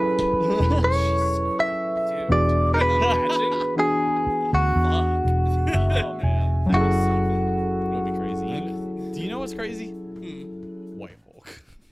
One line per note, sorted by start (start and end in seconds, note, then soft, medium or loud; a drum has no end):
0.00 2.31 F#3 medium
0.00 2.32 C#4 medium
0.00 2.31 E4 medium
0.00 1.36 G#4 medium
0.00 2.32 A4 medium
0.00 0.79 B4 medium
0.00 1.39 B4 medium
0.00 2.31 G#5 medium
0.33 muted fingered electric bass stroke soft
0.60 1.48 E1 medium
0.84 1.60 C#5 medium
1.60 2.32 E5 loud
2.28 3.18 E1 loud
2.28 3.49 E3 medium
2.28 3.49 B3 medium
2.28 3.50 D4 medium
2.28 3.50 F#4 medium
2.28 3.50 G#4 medium
2.28 2.74 D5 medium
2.74 2.80 A#4 medium
2.81 3.74 B4 medium
3.76 5.28 E3 medium
3.76 5.28 B3 medium
3.76 5.29 D4 medium
3.76 5.29 F#4 medium
3.76 5.30 G#4 medium
3.76 4.50 G#4 medium
4.26 muted fingered electric bass stroke soft
4.53 4.73 D2 medium
4.53 6.20 F#4 medium
4.76 5.20 E2 loud
5.25 5.69 E1 medium
5.74 5.98 F#1 medium
5.74 6.20 E5 medium
6.23 6.67 E1 medium
6.23 6.69 G#5 medium
6.66 10.03 F#3 medium
6.66 10.06 C#4 medium
6.72 10.09 F#1 medium
6.72 10.10 E4 medium
6.72 10.11 F#4 medium
6.76 10.13 G#4 medium
6.76 10.17 A4 medium